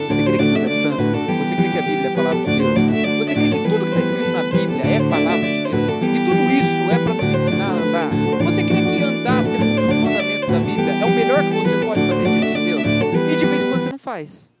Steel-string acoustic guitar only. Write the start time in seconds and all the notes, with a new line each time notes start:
0.09 D2 A2 D3 A3 D4 F#4
0.39 D2 A2 D3 A3 D4 F#4
0.54 D3 A3 D4 F#4
0.68 D3 A3 D4 F#4
0.98 D2 A2 D3 A3 D4 F#4
1.13 D3 A3 D4 F#4
1.28 E3 G3 B3 G4
1.58 E3 G3 B3 G4
1.73 G3 B3 G4
1.86 E3 G3 B3 G4
2.16 E3 G3 B3 G4
2.32 G3 B3 G4
2.46 D2 A2 D3 A3 D4 F#4
2.76 D2 A2 D3 A3 D4 F#4
2.92 D3 A3 D4 F#4
3.05 D3 A3 D4 F#4
3.36 D2 A2 D3 A3 D4 F#4
3.52 D3 A3 D4 F#4
3.64 E3 G3 B3 G4
3.95 E3 G3 B3 G4
4.11 G3 B3 G4
4.25 E3 G3 B3 G4
4.52 E3 G3 B3 G4
4.69 G3 B3 G4
4.83 D2 A2 D3 A3 D4 F#4
5.13 D2 A2 D3 A3 D4 F#4
5.28 D3 A3 D4 F#4
5.42 D3 A3 D4 F#4
5.72 D2 A2 D3 A3 D4 F#4
5.87 D3 A3 D4 F#4
6.01 E3 G3 B3 G4
6.30 E3 G3 B3 G4
6.47 G3 B3 G4
6.60 E3 G3 B3 G4
6.91 E3 G3 B3 G4
7.06 G3 B3 G4
7.21 D2 A2 D3 A3 D4 F#4
7.51 D2 A2 D3 A3 D4 F#4
7.67 D3 A3 D4 F#4
7.82 D3 A3 D4 F#4
8.11 D2 A2 D3 A3 D4 F#4
8.26 D3 A3 D4 F#4
8.39 D2 A2 E3 A3 D4 F#4
8.69 D2 A2 E3 A3 D4 F#4
8.85 E3 A3 D4 F#4
8.98 E3 A3 D4 F#4
9.27 D2 A2 E3 A3 D4 F#4
9.44 E3 A3 D4 F#4
9.57 D2 A2 D3 A3 D4 F#4
9.88 D2 A2 D3 A3 D4 F#4
10.04 D3 A3 D4 F#4
10.17 D3 A3
10.48 D2 A2 D3 A3 D4 F#4
10.63 D3 A3 D4 F#4
10.77 E3 G3 B3 G4
11.05 E3 G3 B3 G4
11.22 G3 B3 G4
11.36 E3 G3 B3 G4
11.65 E3 G3 B3 G4
11.81 G3 B3 G4
11.95 D2 A2 D3 A3 D4 F#4
12.24 D2 A2 D3 A3 D4 F#4
12.41 D3 A3 D4 F#4
12.53 D3 A3 D4 F#4
12.84 D2 A2 D3 A3 D4 F#4
13.00 D3 A3 D4 F#4
13.12 E3 G3 B3 G4
13.42 E3 G3 B3 G4
13.59 G3 B3 G4
13.73 E3 G3 B3 G4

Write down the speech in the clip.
Você crê que Deus é santo? Você crê que a Bíblia é a palavra de Deus? Você crê que tudo que está escrito na Bíblia é palavra de Deus? E tudo isso é para nos ensinar a andar? Você crê que andar segundo os mandamentos da Bíblia é o melhor que você pode fazer diante de Deus? E de vez em quando você não faz.